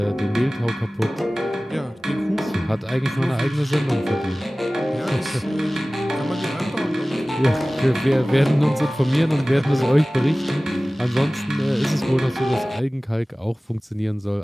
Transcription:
Already playing: D2
0.01 A3 C4 F#4, high conga
0.18 A1, high conga, high timbale
0.35 G1, high conga, high timbale
0.52 high timbale
0.68 high conga, high timbale
0.86 high conga
1.02 high conga, high timbale
1.18 D2 A3 A#3 F4 A#4 D5 F5, high conga
1.36 G4 A#4 D5 G5, high conga, low conga, high timbale
1.53 high conga, low conga, high timbale
1.70 F2, high conga, low timbale
1.87 high conga
2.04 G3 A3 D#4, high conga, high timbale
2.21 high conga
2.38 high conga, high timbale
2.54 C2, high conga, high timbale
2.72 high conga
2.88 C2, high conga, high timbale
3.05 A#1, high conga, high timbale
3.22 high timbale
3.39 high conga, high timbale, long guiro
3.57 high conga
3.73 high conga, high timbale, short guiro
3.90 F2 G3 C4 D4 F4 A#4 D5 F5, high conga, short guiro
4.07 G4 A#4 D5 G5, high conga, low conga, high timbale, long guiro
4.24 high conga, low conga, high timbale
4.40 C2, high conga, low timbale, short guiro
4.58 F4 A#4 D5 F5, high conga, short guiro
4.70 D#3 F#5
4.74 D3 A#3 G4 C5 D#5 G5, high conga, high timbale, long guiro
4.91 high conga
5.08 high conga, high timbale, short guiro
5.25 F2, high conga, high timbale, short guiro
5.41 G3 A3 D#4, high conga, long guiro
5.58 high conga, high timbale
5.75 A#1, high conga, high timbale, short guiro
5.93 G4 G5, high timbale, short guiro
6.09 A3 C4 D4 A4 D5 F5 A5, high conga, high timbale, long guiro
6.27 high conga
6.43 high conga, high timbale, short guiro
6.60 G1, high conga, short guiro
6.77 F3 B3 D#4, high conga, low conga, high timbale, long guiro
6.94 high conga, high timbale
7.10 C2, high conga, low timbale, short guiro
7.28 A4 A5, high conga, short guiro
7.45 D3 D#3 A#3 A#4 D#5 G5 A#5, high conga, high timbale, long guiro
7.61 high conga
7.78 low conga, high timbale, short guiro
7.94 F2, low conga, high timbale, short guiro
8.12 D#3 G3 A3 D4, high timbale, long guiro
8.28 C2, low conga, high timbale
8.45 A#1, low conga, low timbale, short guiro
8.59 B5, low conga, low timbale, short guiro
8.63 C5 G5 A5 C6
8.80 D5 A5 A#5 D6, high conga, high timbale, long guiro
8.97 D3 A3 C4, high conga
9.13 high conga, high timbale, short guiro
9.31 A#2, high conga, short guiro
9.47 high conga, low conga, high timbale, long guiro
9.63 D3 A3 C4 G4 G5, high conga, high timbale
9.81 D#2 A4 D5 F5 A5, high conga, low timbale, short guiro
9.98 high conga, short guiro
10.15 F3 G3 C#4, high conga, high timbale, long guiro
10.32 high conga
10.48 high conga, high timbale, short guiro
10.66 G2 F3 G3 C#4, high conga, high timbale, short guiro
10.83 high conga, long guiro
11.00 high conga, high timbale
11.17 G#2, high conga, high timbale, low timbale, short guiro
11.34 high timbale, short guiro
11.50 high conga, high timbale, long guiro
11.68 high conga
11.84 high conga, high timbale, short guiro
12.01 D#2 F3 A#3 C4, high conga, short guiro
12.19 high conga, low conga, high timbale, long guiro
12.36 G4 G5, high conga, high timbale
12.52 F2 G#4 D#5 F5 G#5, high conga, low timbale, short guiro
12.69 high conga, short guiro

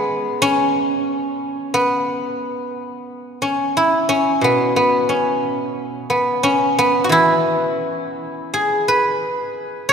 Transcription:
Already playing: G#3 B3 C#4
0.42 C#4
1.74 B3
3.42 C#4
3.77 E4
4.09 C#4
4.41 B2 B3
4.76 B3
5.09 C#4
6.10 B3
6.43 C#4
6.79 B3
7.04 F#4
7.09 E3 E4
8.54 G#4
8.88 B4
9.89 C#5

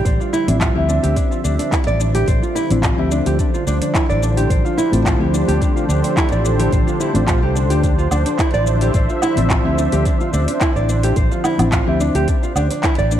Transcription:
Already playing: D3 G3 D4 G4 E5
0.02 A1 F3 C5, kick, open hi-hat
0.06 shaker
0.15 C5
0.20 F4, shaker
0.33 E4, shaker
0.47 A1 F3 C4 D4 E4, open hi-hat, shaker
0.61 F4, kick, clap, open hi-hat, shaker
0.74 D2 F3 C4 G4
0.78 E5
0.89 D4, shaker
1.03 D2 G4, open hi-hat, shaker
1.16 D4, kick, open hi-hat, shaker
1.31 F4, shaker
1.44 D2 D4, shaker
1.59 D4, open hi-hat, shaker
1.72 E4, kick, clap, open hi-hat, shaker
1.87 A1 D5, shaker
2.00 D4, shaker
2.15 G4, open hi-hat, shaker
2.28 A1 C5, kick, open hi-hat, shaker
2.42 F4, shaker
2.55 E4, shaker
2.70 A1 F3 C4 D4 E4, open hi-hat, shaker
2.83 F4, kick, clap, open hi-hat, shaker
2.97 D2 F3 C4 G4 E5
3.11 D4, shaker
3.26 D2 G4, open hi-hat, shaker
3.39 D4, kick, open hi-hat, shaker
3.54 F4, shaker
3.67 D2 D4, shaker
3.82 D4, open hi-hat, shaker
3.95 E4, kick, clap, open hi-hat, shaker
4.09 A1 D5, shaker
4.22 D4, shaker
4.37 G4, open hi-hat, shaker
4.50 A1 C5, kick, open hi-hat, shaker
4.55 G4
4.65 F4, shaker
4.70 A4
4.78 E4, shaker
4.92 A1 A3 C4 D4 F4, open hi-hat, shaker
5.05 F4, kick, clap, open hi-hat, shaker
5.18 D2 A3 C4 G4
5.22 F3
5.33 D4, shaker
5.48 D2 G4, open hi-hat, shaker
5.61 D4, kick, open hi-hat, shaker
5.76 F4, shaker
5.89 D2 D4, shaker
6.04 D4, open hi-hat, shaker
6.17 E4, kick, clap, open hi-hat, shaker
6.32 A1 D5, shaker
6.45 D4, shaker
6.59 G4, open hi-hat, shaker
6.72 A1 C5, kick, open hi-hat, shaker
6.87 F4, shaker
7.00 E4, shaker
7.14 A1 A3 C4 D4 F4, open hi-hat, shaker
7.28 F4, kick, clap, open hi-hat, shaker
7.42 C2 G4
7.55 D4, shaker
7.70 D2 G4, open hi-hat, shaker
7.83 D4, kick, open hi-hat, shaker
7.98 F4, shaker
8.11 D2 D4, low woodblock, shaker
8.24 D4 E5, open hi-hat, shaker
8.39 E4, kick, clap, open hi-hat, shaker
8.54 A1 D5, shaker
8.67 D4, shaker
8.81 G4, open hi-hat, shaker
8.94 A1 C5, kick, open hi-hat, shaker
9.09 F4, shaker
9.22 E4, low woodblock, shaker
9.36 A1 F3 C4 D4 E4, open hi-hat, shaker
9.50 F4, kick, clap, open hi-hat, shaker
9.63 D2 F3 C4 G4 E5
9.78 D4, shaker
9.92 D2 G4, open hi-hat, shaker
10.05 D4, kick, open hi-hat, shaker
10.21 F4, shaker
10.33 D2 D4, shaker
10.48 D4, open hi-hat, shaker
10.61 E4, kick, clap, open hi-hat, shaker
10.76 A1 D5, shaker
10.89 D4, shaker
11.03 G4, open hi-hat, shaker
11.16 A1 C5, kick, open hi-hat, shaker
11.31 F4, shaker
11.44 E4, low woodblock, shaker
11.58 A1 F3 C4 D4 E4, open hi-hat, low woodblock, shaker
11.72 F4, kick, clap, open hi-hat, shaker
11.86 D2 F3 C4 G4 E5
12.00 D4, shaker
12.15 D2 G4, open hi-hat, shaker
12.28 D4, kick, open hi-hat, shaker
12.43 F4, shaker
12.56 D2 D4, low woodblock, shaker
12.71 D4, open hi-hat, shaker
12.83 E4, kick, clap, open hi-hat, shaker
12.98 A1 D5, shaker
13.11 D4, shaker

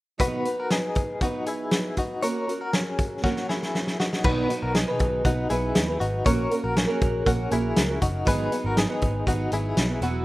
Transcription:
0.18 B2 D#3 F#3 B3 D#4 F#4 B4, kick, closed hi-hat
0.45 F#3 B3 D#4 B4, closed hi-hat
0.60 F#4 A#4
0.70 D#4 G#4, snare, closed hi-hat
0.95 kick, closed hi-hat
1.20 F#3 B3 D#4 F#4, kick, closed hi-hat
1.25 B4
1.46 E4 G#4, closed hi-hat
1.71 snare, closed hi-hat
1.97 D#4 F#4, kick, closed hi-hat
2.22 A#3 C#4 F#4 A#4 C#5, closed hi-hat
2.47 C#4 F#4 A#4, closed hi-hat
2.61 F#4 A#4
2.73 C#4 G#4, snare, closed hi-hat
2.98 kick, closed hi-hat
3.22 A#3 C#4 F#4 A#4, kick, snare
3.36 snare
3.49 E4 G#4, snare
3.63 snare
3.75 snare
3.87 snare
4.00 D#4 F#4, snare
4.13 snare
4.23 B1 B2 D#3 F#3 B3 D#4 F#4 B4, kick, crash
4.49 F#3 B3 D#4 B4, closed hi-hat
4.63 B1 F#4 A#4
4.75 D#4 G#4, snare, closed hi-hat
4.88 B2 D#3 F#3 B3 D#4 B4
4.99 B1, kick, closed hi-hat
5.25 B1 F#3 B3 D#4 F#4 B4, kick, closed hi-hat
5.49 B1 F#3 B3 D#4 E4 G#4 B4, closed hi-hat
5.75 D#2, snare, closed hi-hat
5.88 F#3 B3 D#4 B4
6.00 G#1 D#4 F#4, closed hi-hat
6.25 A#1 A#3 C#4 F#4 A#4 C#5, kick, closed hi-hat
6.51 A#3 C#4 F#4 A#4, closed hi-hat
6.64 A#1 F#4 A#4
6.77 C#4 G#4, snare, closed hi-hat
6.87 A#3 C#4 F#4 A#4
7.01 A#1, kick, closed hi-hat
7.25 A#1 A#3 C#4 F#4 A#4, kick, closed hi-hat
7.51 A#1 A#3 C#4 E4 F#4 G#4 A#4, closed hi-hat
7.76 C#2, snare, closed hi-hat
7.89 C#4 F#4 A#4
8.02 F#1 D#4 F#4, kick, closed hi-hat
8.25 G#1 G#2 D#3 F#3 B3 D#4 G#4 B4, kick, closed hi-hat
8.51 F#3 B3 D#4 G#4, closed hi-hat
8.64 G#1 F#4 A#4
8.77 D#4 G#4, snare, closed hi-hat
8.89 G#2 D#3 F#3 B3 D#4 G#4
9.02 G#1, kick, closed hi-hat
9.26 G#1 F#3 B3 D#4 F#4 G#4, kick, closed hi-hat
9.51 G#1 F#3 B3 D#4 E4 G#4, closed hi-hat
9.77 B1, snare, closed hi-hat
9.88 F#3 B3 D#4 G#4
10.01 E1 E3 F#3 B3 F#4 G#4, closed hi-hat

